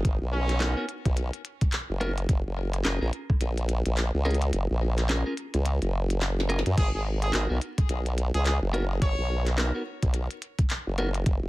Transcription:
0.05 G#1, kick, closed hi-hat
0.22 B1
0.33 C#4
0.49 cross-stick, clap, closed hi-hat
0.60 B3 D#4 F#4 A#4, clap, closed hi-hat
0.77 B3 D#4 F#4 A#4
0.89 closed hi-hat
1.05 B1, kick, cross-stick, closed hi-hat
1.17 closed hi-hat
1.33 closed hi-hat
1.45 closed hi-hat
1.61 kick, closed hi-hat
1.73 clap, closed hi-hat
1.90 F#1
2.00 B3 D#4 F#4 A#4, closed hi-hat
2.18 closed hi-hat
2.29 F#1, kick, closed hi-hat
2.46 F#1
2.73 cross-stick, closed hi-hat
2.84 F#1 C#4 F4 G#4 A#4, clap, closed hi-hat
3.01 A#1 C#4 F4 G#4 A#4
3.13 closed hi-hat
3.30 kick, cross-stick
3.41 A#1, closed hi-hat
3.58 closed hi-hat
3.69 closed hi-hat
3.86 A#1, closed hi-hat
3.97 clap, closed hi-hat
4.14 C#2
4.25 C#4 F4 G#4 A#4, cross-stick, closed hi-hat
4.31 closed hi-hat
4.34 closed hi-hat
4.42 closed hi-hat
4.53 F#1, closed hi-hat
4.71 A#1
4.98 cross-stick, clap, closed hi-hat
5.09 C#4 F4 G#4 A#4, clap, closed hi-hat
5.26 C#4 F4 G#4 A#4
5.37 closed hi-hat
5.54 C#2, cross-stick, closed hi-hat
5.65 closed hi-hat
5.82 F#1, closed hi-hat
6.10 closed hi-hat
6.22 snare, clap, closed hi-hat
6.40 snare
6.49 C#4 F4 G#4 A#4, closed hi-hat
6.59 snare
6.66 F#2, closed hi-hat
6.78 G#1 G#4, kick, closed hi-hat, crash
6.95 G#1 G#4
7.22 G#4, cross-stick, closed hi-hat
7.33 G#1 B3 D#4 F#4 G#4 A#4, clap, closed hi-hat
7.49 B1 B3 D#4 F#4 A#4
7.61 closed hi-hat
7.78 kick, cross-stick, closed hi-hat
7.89 B1, closed hi-hat
8.06 closed hi-hat
8.18 closed hi-hat
8.34 C#2 G#4, closed hi-hat
8.46 G#4, clap, closed hi-hat
8.62 F#1
8.73 B3 D#4 F#4 A#4, cross-stick, closed hi-hat
9.02 G#1 C#5, kick, closed hi-hat
9.18 B1
9.47 cross-stick, clap, closed hi-hat
9.57 B3 D#4 F#4 A#4, clap, closed hi-hat
9.74 B3 D#4 F#4 A#4
10.03 B1, kick, cross-stick, closed hi-hat
10.14 closed hi-hat
10.31 closed hi-hat
10.42 closed hi-hat
10.59 kick, closed hi-hat
10.70 clap, closed hi-hat
10.87 F#1
10.98 B3 D#4 F#4 A#4, closed hi-hat
11.14 closed hi-hat
11.26 F#1, kick, closed hi-hat
11.43 F#1

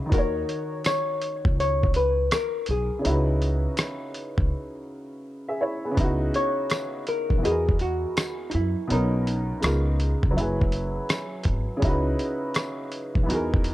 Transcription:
Already playing: C#3 C#4 D#4 E4 F#4 G#4 B4
0.06 D#3 D#4
0.12 D#2 F#4 A#4, kick, closed hi-hat
0.18 C#5
0.49 closed hi-hat
0.84 C#5, cross-stick, closed hi-hat, tambourine
1.22 closed hi-hat
1.45 C#2, kick
1.60 C#5, closed hi-hat
1.83 kick
1.94 B4, closed hi-hat
2.31 A#4, cross-stick, closed hi-hat, tambourine
2.66 B1, closed hi-hat
2.71 G#4
2.99 C#3 C#4
3.04 C#2 D#4 E4, closed hi-hat
3.09 F#4 B4
3.42 closed hi-hat
3.77 cross-stick, closed hi-hat, tambourine
4.14 closed hi-hat
4.38 C#2, kick
5.48 G#4 E5
5.61 E4 C#5
5.85 B3 G#4
5.91 C#3 B3
5.97 C#2 D#4 E4, kick, closed hi-hat
6.03 F#4
6.34 C#5, closed hi-hat
6.70 cross-stick, closed hi-hat, tambourine
7.07 A#4, closed hi-hat
7.30 B1, kick
7.38 E3 B3
7.43 E2 F#4 G#4 D#5, closed hi-hat
7.47 G#4 A#4
7.69 kick
7.79 F#4, closed hi-hat
8.17 cross-stick, closed hi-hat, tambourine
8.50 D#4, closed hi-hat
8.54 F#2 E4
8.87 B1 B2 B3 C#4, closed hi-hat
8.91 D#4 A#4
9.27 closed hi-hat
9.60 C#2 C#3 G#3 B3 D#4, cross-stick, closed hi-hat, tambourine
9.65 F4 A#4
10.00 closed hi-hat
10.23 C#2, kick
10.31 F#3 C#4
10.37 F#1 E4 G#4, closed hi-hat
10.43 B4
10.61 kick
10.72 closed hi-hat
11.09 cross-stick, closed hi-hat, tambourine
11.44 G#1, kick, closed hi-hat
11.77 C#3 C#4
11.82 C#2 D#4 E4, kick, closed hi-hat
11.87 F#4 B4
12.19 closed hi-hat
12.54 cross-stick, closed hi-hat, tambourine
12.92 closed hi-hat
13.15 B1, kick
13.23 E3 B3
13.28 E2 D#4 F#4, closed hi-hat
13.33 G#4 A#4
13.54 kick
13.64 closed hi-hat

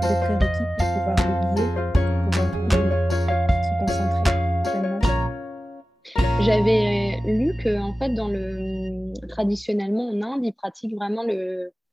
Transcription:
Already playing: F2 F5
0.02 C4 F4 A4 C5, tambourine
0.22 C4 F4 C5
0.41 D#5, kick
0.79 F2 C4 F4 A4 C5 F5, tambourine
1.18 C4 F4 A4 C5, kick, clap
1.56 C4 F4 G#4 A4 C5, tambourine
1.76 C4 F4 C5
1.95 F2 C#4 F4 G#4 A#4 C#5, kick
2.33 C#4 F4 G#4 C#5, clap, tambourine
2.52 F2 G#4
2.71 C#4 F4 G#4 C#5, kick, clap
2.91 C#4 F4 C#5
3.10 C#4 F4 G#4 A#4 C#5, tambourine
3.28 C#4 F4 C#5 F5
3.49 F5, kick
3.87 F2 C#4 F4 G#4 C#5, tambourine
4.25 C#4 F4 G#4 C#5 F5, kick, clap
4.64 C#4 F4 G#4 C#5, tambourine
4.83 C#4 F4 C#5
5.01 A#1 C#4 A#4 C#5, kick, snare
5.05 F4 C#5 A#5
6.15 A#1 C#4 A#4 C#5 A#5, kick, crash
6.21 F4 C#5

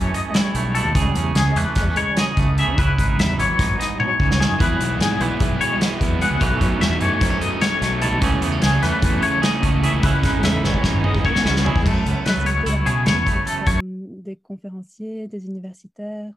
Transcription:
Already playing: E3 A3 C#4 E4 C#5
0.14 F#2 D#5, closed hi-hat
0.34 E4 C#5, snare, closed hi-hat
0.54 B1 A3, closed hi-hat
0.75 B2 E4 A4, closed hi-hat
0.84 D#2
0.95 C#2 C#3 G#4, kick, closed hi-hat
1.15 E2 C#4, closed hi-hat
1.35 C#2 G#4, snare, closed hi-hat
1.55 E2 E3 A3 B4, closed hi-hat
1.75 E2 C#4, kick, snare, closed hi-hat
1.96 C#3 C#5, closed hi-hat
2.17 G#4 D#5, snare, closed hi-hat
2.37 C#2 A3, kick, closed hi-hat
2.58 C#3 G#4 E5, closed hi-hat
2.67 C#2
2.78 C#2 C#3 E4 B4, kick, closed hi-hat
2.98 G#1 D#4, kick, closed hi-hat
3.18 E2 E5, snare, closed hi-hat
3.38 G#1 E3 B3 C#5, closed hi-hat
3.59 G#1 D#4, kick, snare, closed hi-hat
3.79 G#2 D#5, snare, closed hi-hat
4.00 B2 C#5, high tom
4.20 C#2 C#3, kick
4.31 snare
4.40 D#3 G#4, snare
4.50 F#2
4.59 E2 E3 G#3 B3 E4 G#4 B4, kick, closed hi-hat
4.79 B1 G#3 B3 E4, closed hi-hat
5.00 G#2 E3 G#3 B3 E4 G#4, snare, closed hi-hat
5.20 B1 E3 G#3 B3 E4 B4, closed hi-hat
5.40 B1 E3 G#3 B3 E4, kick, closed hi-hat
5.60 B2 E3 G#3 B3 E4 C#5, closed hi-hat
5.79 E3 G#3 B3 E4 D#5, snare, closed hi-hat
6.00 E2 G#3 B3 E4, kick, closed hi-hat
6.20 E2 E3 G#3 B3 E4 G#4 F#5, closed hi-hat
6.31 C#2
6.39 B1 B2 E3 F#3 A3 C#4 D#4 B4, kick, closed hi-hat
6.60 F#2 F#3 A3 C#4 D#4, kick, closed hi-hat
6.80 E2 B2 F#3 A3 D#4 E5, snare, closed hi-hat
7.00 F#2 B2 E3 F#3 A3 D#4 C#5, closed hi-hat
7.20 F#2 B2 F#3 A3 B3 D#4, kick, snare, closed hi-hat
7.30 C#4
7.41 F#2 B2 F#3 A3 D#4 D#5, closed hi-hat
7.60 B2 F#3 A3 D#4 C#5, snare, closed hi-hat
7.81 B1 F#3 A3 D#4, snare, closed hi-hat
8.00 B2 F#3 A3 D#4 E4 A4, closed hi-hat
8.11 B1
8.20 C#2 C#3 E3 A3 C#4, kick, closed hi-hat
8.24 G#4
8.41 E2 E3 A3 B3 C#4, closed hi-hat
8.52 C#4
8.62 C#2 C#3 E3 A3 C#4 G#4, snare, closed hi-hat
8.81 E2 C#3 E3 A3 C#4 B4, snare, closed hi-hat
9.01 E2 C#3 E3 A3 C#4, kick, closed hi-hat
9.21 C#3 E3 A3 C#4 C#5, closed hi-hat
9.25 C#3
9.42 C#3 E3 A3 G#4 D#5, snare, closed hi-hat
9.46 C#4
9.63 C#2 E3 A3 C#4, kick, closed hi-hat
9.83 C#3 E3 A3 C#4 G#4 E5, closed hi-hat
9.93 C#2
10.03 C#2 C#3 E3 G#3 C#4 E4 B4, kick, closed hi-hat
10.23 G#1 E3 G#3 C#4 D#4, kick, snare, closed hi-hat
10.42 E2 C#3 E3 G#3 E5, snare, closed hi-hat
10.47 C#4
10.63 G#1 C#3 E3 G#3 B3 C#4 C#5, snare
10.74 kick
10.83 G#1 C#3 E3 G#3 C#4 D#4, kick, snare
10.94 mid tom
11.04 G#2 C#3 E3 G#3 C#4 D#5, mid tom
11.15 kick
11.24 C#3 E3 G#3 C#4 E4 C#5, kick
11.35 F#4, snare
11.45 C#2 E3 G#3 B3 C#4, snare
11.56 snare
11.64 C#3 E3 G#3 C#4 E4 G#4, floor tom
11.75 E2, kick
11.85 F#2 A3 A4, kick, crash
12.06 C#2 B3, closed hi-hat
12.26 F#3 A3 B4, snare, closed hi-hat
12.36 C#2
12.46 B3 C#5, closed hi-hat
12.66 C#2 E4, closed hi-hat
12.85 B2 C#3 A3 G#4, closed hi-hat
13.06 E2 B3 C#5, snare, closed hi-hat
13.27 A3, kick, closed hi-hat
13.46 F#2 A3 A4, closed hi-hat
13.66 F#2 A3 C#5, kick, closed hi-hat

